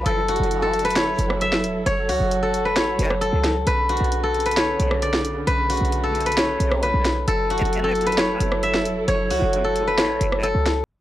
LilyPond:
<<
  \new Staff \with { instrumentName = "Guzheng" } { \time 4/4 \key fis \phrygian \tempo 4 = 133 a'8 fis'8. a'8 b'16 cis''4 e''4 | cis''8 fis'8. a'8 b'16 cis''4 a'4 | b'8 fis'8. a'8 b'16 cis''4 d''4 | b'8 fis'8. a'8 b'16 cis''4 b'4 |
a'8 fis'8. a'8 b'16 cis''4 e''4 | cis''8 fis'8. a'8 b'16 cis''4 a'4 | }
  \new Staff \with { instrumentName = "String section" } { \time 4/4 \key fis \phrygian << { <fis a'>1~ | <fis a'>1 | <cis d>1~ | <cis d>1 |
<fis a'>1~ | <fis a'>1 | } \\ { e'1 | fis'1 | b1 | a1 |
e'1~ | e'1 | } >> }
  \new Staff \with { instrumentName = "808-style bass" } { \clef bass \time 4/4 \key fis \phrygian fis,,8. fis,,4.~ fis,,16 fis,,4 e,,16 fis,,16 | fis,,8 cis,16 fis,,4~ fis,,16 a,,8 fis,,8. cis,8. | b,,8. b,,4.~ b,,16 b,,4. | b,,8. b,,4.~ b,,16 b,,8. b,,8. |
fis,,8. fis,,4.~ fis,,16 fis,,4 e,,16 fis,,16 | fis,,8 cis,16 fis,,4~ fis,,16 a,,8 fis,,8. cis,8. | }
  \new DrumStaff \with { instrumentName = "Drums" } \drummode { \time 4/4 \tuplet 3/2 { hh16 r16 r16 hh16 hh16 hh16 } hh8 hh32 hh32 hh32 hh32 <hh sn>8 hh16 ss16 hh16 sn16 hh8 | hh8 hho8 hh8 hh8 <hh sn>8 hh16 ss16 hh8 <hh sn>8 | \tuplet 3/2 { hh16 r16 r16 hh16 hh16 hh16 } hh8 hh32 hh32 hh32 hh32 <hh sn>8 hh16 ss16 hh16 sn16 hh8 | \tuplet 3/2 { hh16 r16 r16 <hh hho>16 hh16 hh16 } hh8 hh32 hh32 hh32 hh32 <hh sn>8 hh16 ss16 hh8 <hh sn>8 |
\tuplet 3/2 { hh16 r16 r16 hh16 hh16 hh16 } hh8 hh32 hh32 hh32 hh32 <hh sn>8 hh16 ss16 hh16 sn16 hh8 | hh8 hho8 hh8 hh8 <hh sn>8 hh16 ss16 hh8 <hh sn>8 | }
>>